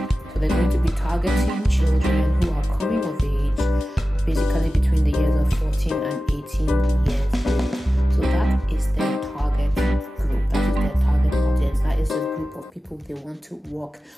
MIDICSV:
0, 0, Header, 1, 5, 480
1, 0, Start_track
1, 0, Key_signature, -3, "minor"
1, 0, Tempo, 773196
1, 1032, Time_signature, 4, 2, 24, 8
1, 7884, End_track
2, 0, Start_track
2, 0, Title_t, "Upright piano"
2, 0, Program_c, 0, 0
2, 306, Note_on_c, 0, 62, 91
2, 309, Note_on_c, 0, 67, 79
2, 312, Note_on_c, 0, 71, 93
2, 443, Note_off_c, 0, 62, 0
2, 444, Note_off_c, 0, 67, 0
2, 446, Note_off_c, 0, 71, 0
2, 783, Note_on_c, 0, 62, 79
2, 790, Note_on_c, 0, 67, 75
2, 791, Note_on_c, 0, 71, 92
2, 921, Note_off_c, 0, 62, 0
2, 924, Note_off_c, 0, 67, 0
2, 925, Note_off_c, 0, 71, 0
2, 1267, Note_on_c, 0, 63, 77
2, 1268, Note_on_c, 0, 67, 74
2, 1273, Note_on_c, 0, 72, 93
2, 1403, Note_off_c, 0, 63, 0
2, 1403, Note_off_c, 0, 67, 0
2, 1406, Note_off_c, 0, 72, 0
2, 1743, Note_on_c, 0, 63, 92
2, 1747, Note_on_c, 0, 67, 89
2, 1753, Note_on_c, 0, 72, 99
2, 1881, Note_off_c, 0, 63, 0
2, 1883, Note_off_c, 0, 67, 0
2, 1886, Note_off_c, 0, 72, 0
2, 2223, Note_on_c, 0, 62, 90
2, 2228, Note_on_c, 0, 67, 76
2, 2231, Note_on_c, 0, 71, 96
2, 2361, Note_off_c, 0, 62, 0
2, 2363, Note_off_c, 0, 67, 0
2, 2365, Note_off_c, 0, 71, 0
2, 2703, Note_on_c, 0, 62, 78
2, 2708, Note_on_c, 0, 67, 80
2, 2713, Note_on_c, 0, 71, 90
2, 2841, Note_off_c, 0, 62, 0
2, 2843, Note_off_c, 0, 67, 0
2, 2846, Note_off_c, 0, 71, 0
2, 3183, Note_on_c, 0, 63, 78
2, 3186, Note_on_c, 0, 67, 72
2, 3190, Note_on_c, 0, 72, 84
2, 3321, Note_off_c, 0, 63, 0
2, 3322, Note_off_c, 0, 67, 0
2, 3324, Note_off_c, 0, 72, 0
2, 3665, Note_on_c, 0, 63, 87
2, 3666, Note_on_c, 0, 67, 80
2, 3670, Note_on_c, 0, 72, 101
2, 3802, Note_off_c, 0, 63, 0
2, 3802, Note_off_c, 0, 67, 0
2, 3804, Note_off_c, 0, 72, 0
2, 4143, Note_on_c, 0, 62, 83
2, 4145, Note_on_c, 0, 67, 76
2, 4150, Note_on_c, 0, 71, 100
2, 4281, Note_off_c, 0, 62, 0
2, 4282, Note_off_c, 0, 67, 0
2, 4285, Note_off_c, 0, 71, 0
2, 4623, Note_on_c, 0, 62, 81
2, 4626, Note_on_c, 0, 67, 75
2, 4630, Note_on_c, 0, 71, 85
2, 4761, Note_off_c, 0, 62, 0
2, 4762, Note_off_c, 0, 67, 0
2, 4764, Note_off_c, 0, 71, 0
2, 5100, Note_on_c, 0, 63, 77
2, 5105, Note_on_c, 0, 67, 72
2, 5108, Note_on_c, 0, 72, 80
2, 5240, Note_off_c, 0, 63, 0
2, 5242, Note_off_c, 0, 67, 0
2, 5244, Note_off_c, 0, 72, 0
2, 5581, Note_on_c, 0, 63, 90
2, 5585, Note_on_c, 0, 67, 78
2, 5589, Note_on_c, 0, 72, 96
2, 5720, Note_off_c, 0, 63, 0
2, 5722, Note_off_c, 0, 67, 0
2, 5724, Note_off_c, 0, 72, 0
2, 6061, Note_on_c, 0, 62, 78
2, 6065, Note_on_c, 0, 67, 77
2, 6069, Note_on_c, 0, 71, 91
2, 6200, Note_off_c, 0, 62, 0
2, 6202, Note_off_c, 0, 67, 0
2, 6204, Note_off_c, 0, 71, 0
2, 6544, Note_on_c, 0, 62, 78
2, 6546, Note_on_c, 0, 67, 70
2, 6552, Note_on_c, 0, 71, 86
2, 6682, Note_off_c, 0, 62, 0
2, 6683, Note_off_c, 0, 67, 0
2, 6686, Note_off_c, 0, 71, 0
2, 7025, Note_on_c, 0, 63, 82
2, 7028, Note_on_c, 0, 67, 77
2, 7031, Note_on_c, 0, 72, 86
2, 7162, Note_off_c, 0, 63, 0
2, 7163, Note_off_c, 0, 67, 0
2, 7165, Note_off_c, 0, 72, 0
2, 7510, Note_on_c, 0, 63, 84
2, 7512, Note_on_c, 0, 67, 74
2, 7515, Note_on_c, 0, 72, 98
2, 7645, Note_off_c, 0, 63, 0
2, 7646, Note_off_c, 0, 67, 0
2, 7647, Note_off_c, 0, 72, 0
2, 7884, End_track
3, 0, Start_track
3, 0, Title_t, "Clean electric guitar"
3, 0, Program_c, 1, 27
3, 306, Note_on_c, 1, 55, 77
3, 311, Note_on_c, 1, 59, 76
3, 314, Note_on_c, 1, 62, 82
3, 315, Note_on_c, 1, 67, 85
3, 395, Note_off_c, 1, 55, 0
3, 397, Note_off_c, 1, 59, 0
3, 399, Note_off_c, 1, 62, 0
3, 399, Note_off_c, 1, 67, 0
3, 784, Note_on_c, 1, 55, 79
3, 788, Note_on_c, 1, 59, 87
3, 791, Note_on_c, 1, 62, 89
3, 791, Note_on_c, 1, 67, 99
3, 874, Note_off_c, 1, 55, 0
3, 876, Note_off_c, 1, 59, 0
3, 877, Note_off_c, 1, 62, 0
3, 877, Note_off_c, 1, 67, 0
3, 918, Note_on_c, 1, 67, 58
3, 920, Note_on_c, 1, 62, 60
3, 922, Note_on_c, 1, 59, 49
3, 927, Note_on_c, 1, 55, 51
3, 974, Note_off_c, 1, 67, 0
3, 976, Note_off_c, 1, 62, 0
3, 977, Note_off_c, 1, 59, 0
3, 979, Note_off_c, 1, 55, 0
3, 1264, Note_on_c, 1, 55, 90
3, 1268, Note_on_c, 1, 60, 84
3, 1269, Note_on_c, 1, 63, 96
3, 1272, Note_on_c, 1, 67, 96
3, 1354, Note_off_c, 1, 55, 0
3, 1355, Note_off_c, 1, 60, 0
3, 1356, Note_off_c, 1, 63, 0
3, 1358, Note_off_c, 1, 67, 0
3, 5101, Note_on_c, 1, 55, 71
3, 5107, Note_on_c, 1, 60, 71
3, 5109, Note_on_c, 1, 63, 81
3, 5113, Note_on_c, 1, 67, 81
3, 5192, Note_off_c, 1, 55, 0
3, 5195, Note_off_c, 1, 60, 0
3, 5196, Note_off_c, 1, 63, 0
3, 5198, Note_off_c, 1, 67, 0
3, 5239, Note_on_c, 1, 67, 60
3, 5244, Note_on_c, 1, 63, 58
3, 5246, Note_on_c, 1, 60, 58
3, 5248, Note_on_c, 1, 55, 53
3, 5295, Note_off_c, 1, 67, 0
3, 5297, Note_off_c, 1, 63, 0
3, 5298, Note_off_c, 1, 60, 0
3, 5299, Note_off_c, 1, 55, 0
3, 5580, Note_on_c, 1, 55, 74
3, 5582, Note_on_c, 1, 60, 78
3, 5586, Note_on_c, 1, 63, 89
3, 5588, Note_on_c, 1, 67, 90
3, 5671, Note_off_c, 1, 55, 0
3, 5673, Note_off_c, 1, 60, 0
3, 5674, Note_off_c, 1, 63, 0
3, 5676, Note_off_c, 1, 67, 0
3, 6062, Note_on_c, 1, 59, 78
3, 6063, Note_on_c, 1, 55, 79
3, 6067, Note_on_c, 1, 62, 92
3, 6068, Note_on_c, 1, 67, 95
3, 6153, Note_off_c, 1, 55, 0
3, 6153, Note_off_c, 1, 59, 0
3, 6155, Note_off_c, 1, 62, 0
3, 6155, Note_off_c, 1, 67, 0
3, 6542, Note_on_c, 1, 55, 87
3, 6544, Note_on_c, 1, 59, 77
3, 6547, Note_on_c, 1, 62, 76
3, 6547, Note_on_c, 1, 67, 84
3, 6633, Note_off_c, 1, 55, 0
3, 6634, Note_off_c, 1, 59, 0
3, 6635, Note_off_c, 1, 62, 0
3, 6635, Note_off_c, 1, 67, 0
3, 6677, Note_on_c, 1, 67, 60
3, 6681, Note_on_c, 1, 62, 52
3, 6683, Note_on_c, 1, 59, 50
3, 6686, Note_on_c, 1, 55, 49
3, 6734, Note_off_c, 1, 67, 0
3, 6736, Note_off_c, 1, 62, 0
3, 6737, Note_off_c, 1, 59, 0
3, 6738, Note_off_c, 1, 55, 0
3, 7884, End_track
4, 0, Start_track
4, 0, Title_t, "Sub bass"
4, 0, Program_c, 2, 38
4, 216, Note_on_c, 2, 31, 99
4, 306, Note_off_c, 2, 31, 0
4, 322, Note_on_c, 2, 35, 92
4, 531, Note_off_c, 2, 35, 0
4, 549, Note_on_c, 2, 31, 94
4, 764, Note_off_c, 2, 31, 0
4, 794, Note_on_c, 2, 35, 86
4, 914, Note_off_c, 2, 35, 0
4, 1033, Note_on_c, 2, 36, 117
4, 1246, Note_off_c, 2, 36, 0
4, 1277, Note_on_c, 2, 36, 90
4, 1488, Note_off_c, 2, 36, 0
4, 1512, Note_on_c, 2, 31, 92
4, 1725, Note_off_c, 2, 31, 0
4, 1991, Note_on_c, 2, 31, 101
4, 2205, Note_off_c, 2, 31, 0
4, 2235, Note_on_c, 2, 35, 94
4, 2354, Note_off_c, 2, 35, 0
4, 2470, Note_on_c, 2, 31, 98
4, 2898, Note_off_c, 2, 31, 0
4, 2953, Note_on_c, 2, 36, 111
4, 3166, Note_off_c, 2, 36, 0
4, 3201, Note_on_c, 2, 35, 86
4, 3410, Note_off_c, 2, 35, 0
4, 3431, Note_on_c, 2, 31, 89
4, 3645, Note_off_c, 2, 31, 0
4, 4054, Note_on_c, 2, 31, 93
4, 4144, Note_off_c, 2, 31, 0
4, 4160, Note_on_c, 2, 35, 92
4, 4370, Note_off_c, 2, 35, 0
4, 4390, Note_on_c, 2, 31, 88
4, 4605, Note_off_c, 2, 31, 0
4, 4638, Note_on_c, 2, 35, 86
4, 4755, Note_off_c, 2, 35, 0
4, 4876, Note_on_c, 2, 36, 118
4, 5088, Note_off_c, 2, 36, 0
4, 5116, Note_on_c, 2, 36, 88
4, 5328, Note_off_c, 2, 36, 0
4, 5356, Note_on_c, 2, 31, 91
4, 5568, Note_off_c, 2, 31, 0
4, 5834, Note_on_c, 2, 31, 104
4, 6047, Note_off_c, 2, 31, 0
4, 6074, Note_on_c, 2, 35, 91
4, 6193, Note_off_c, 2, 35, 0
4, 6320, Note_on_c, 2, 31, 85
4, 6744, Note_off_c, 2, 31, 0
4, 6791, Note_on_c, 2, 36, 107
4, 7005, Note_off_c, 2, 36, 0
4, 7034, Note_on_c, 2, 35, 81
4, 7247, Note_off_c, 2, 35, 0
4, 7278, Note_on_c, 2, 31, 98
4, 7489, Note_off_c, 2, 31, 0
4, 7884, End_track
5, 0, Start_track
5, 0, Title_t, "Drums"
5, 65, Note_on_c, 9, 42, 84
5, 66, Note_on_c, 9, 36, 101
5, 127, Note_off_c, 9, 42, 0
5, 128, Note_off_c, 9, 36, 0
5, 308, Note_on_c, 9, 42, 65
5, 315, Note_on_c, 9, 54, 56
5, 315, Note_on_c, 9, 76, 73
5, 370, Note_off_c, 9, 42, 0
5, 377, Note_off_c, 9, 54, 0
5, 377, Note_off_c, 9, 76, 0
5, 443, Note_on_c, 9, 42, 48
5, 505, Note_off_c, 9, 42, 0
5, 542, Note_on_c, 9, 42, 84
5, 545, Note_on_c, 9, 36, 105
5, 545, Note_on_c, 9, 37, 105
5, 604, Note_off_c, 9, 42, 0
5, 607, Note_off_c, 9, 36, 0
5, 607, Note_off_c, 9, 37, 0
5, 678, Note_on_c, 9, 42, 50
5, 740, Note_off_c, 9, 42, 0
5, 788, Note_on_c, 9, 46, 62
5, 788, Note_on_c, 9, 54, 70
5, 850, Note_off_c, 9, 46, 0
5, 850, Note_off_c, 9, 54, 0
5, 928, Note_on_c, 9, 76, 79
5, 990, Note_off_c, 9, 76, 0
5, 1024, Note_on_c, 9, 42, 67
5, 1028, Note_on_c, 9, 36, 99
5, 1086, Note_off_c, 9, 42, 0
5, 1090, Note_off_c, 9, 36, 0
5, 1158, Note_on_c, 9, 42, 50
5, 1220, Note_off_c, 9, 42, 0
5, 1268, Note_on_c, 9, 42, 67
5, 1330, Note_off_c, 9, 42, 0
5, 1500, Note_on_c, 9, 42, 87
5, 1506, Note_on_c, 9, 36, 109
5, 1514, Note_on_c, 9, 37, 102
5, 1562, Note_off_c, 9, 42, 0
5, 1568, Note_off_c, 9, 36, 0
5, 1576, Note_off_c, 9, 37, 0
5, 1636, Note_on_c, 9, 42, 60
5, 1698, Note_off_c, 9, 42, 0
5, 1739, Note_on_c, 9, 42, 78
5, 1802, Note_off_c, 9, 42, 0
5, 1878, Note_on_c, 9, 42, 45
5, 1940, Note_off_c, 9, 42, 0
5, 1984, Note_on_c, 9, 36, 99
5, 1986, Note_on_c, 9, 42, 81
5, 2046, Note_off_c, 9, 36, 0
5, 2048, Note_off_c, 9, 42, 0
5, 2230, Note_on_c, 9, 42, 65
5, 2292, Note_off_c, 9, 42, 0
5, 2363, Note_on_c, 9, 42, 53
5, 2425, Note_off_c, 9, 42, 0
5, 2466, Note_on_c, 9, 36, 99
5, 2468, Note_on_c, 9, 42, 84
5, 2472, Note_on_c, 9, 37, 110
5, 2528, Note_off_c, 9, 36, 0
5, 2530, Note_off_c, 9, 42, 0
5, 2534, Note_off_c, 9, 37, 0
5, 2599, Note_on_c, 9, 42, 48
5, 2661, Note_off_c, 9, 42, 0
5, 2709, Note_on_c, 9, 46, 60
5, 2771, Note_off_c, 9, 46, 0
5, 2947, Note_on_c, 9, 42, 67
5, 2948, Note_on_c, 9, 36, 105
5, 3009, Note_off_c, 9, 42, 0
5, 3010, Note_off_c, 9, 36, 0
5, 3083, Note_on_c, 9, 42, 55
5, 3145, Note_off_c, 9, 42, 0
5, 3190, Note_on_c, 9, 42, 72
5, 3252, Note_off_c, 9, 42, 0
5, 3418, Note_on_c, 9, 42, 92
5, 3427, Note_on_c, 9, 36, 105
5, 3432, Note_on_c, 9, 37, 98
5, 3481, Note_off_c, 9, 42, 0
5, 3489, Note_off_c, 9, 36, 0
5, 3494, Note_off_c, 9, 37, 0
5, 3557, Note_on_c, 9, 42, 60
5, 3620, Note_off_c, 9, 42, 0
5, 3657, Note_on_c, 9, 42, 76
5, 3719, Note_off_c, 9, 42, 0
5, 3792, Note_on_c, 9, 42, 46
5, 3854, Note_off_c, 9, 42, 0
5, 3902, Note_on_c, 9, 36, 101
5, 3902, Note_on_c, 9, 42, 80
5, 3964, Note_off_c, 9, 36, 0
5, 3964, Note_off_c, 9, 42, 0
5, 4148, Note_on_c, 9, 42, 64
5, 4210, Note_off_c, 9, 42, 0
5, 4279, Note_on_c, 9, 42, 53
5, 4341, Note_off_c, 9, 42, 0
5, 4385, Note_on_c, 9, 36, 100
5, 4395, Note_on_c, 9, 38, 57
5, 4447, Note_off_c, 9, 36, 0
5, 4457, Note_off_c, 9, 38, 0
5, 4553, Note_on_c, 9, 38, 73
5, 4615, Note_off_c, 9, 38, 0
5, 4631, Note_on_c, 9, 38, 69
5, 4693, Note_off_c, 9, 38, 0
5, 4714, Note_on_c, 9, 38, 91
5, 4777, Note_off_c, 9, 38, 0
5, 4798, Note_on_c, 9, 38, 85
5, 4860, Note_off_c, 9, 38, 0
5, 5110, Note_on_c, 9, 54, 49
5, 5172, Note_off_c, 9, 54, 0
5, 5591, Note_on_c, 9, 54, 74
5, 5653, Note_off_c, 9, 54, 0
5, 6073, Note_on_c, 9, 54, 51
5, 6135, Note_off_c, 9, 54, 0
5, 6546, Note_on_c, 9, 54, 73
5, 6608, Note_off_c, 9, 54, 0
5, 6684, Note_on_c, 9, 76, 74
5, 6746, Note_off_c, 9, 76, 0
5, 7028, Note_on_c, 9, 54, 47
5, 7090, Note_off_c, 9, 54, 0
5, 7510, Note_on_c, 9, 54, 74
5, 7572, Note_off_c, 9, 54, 0
5, 7884, End_track
0, 0, End_of_file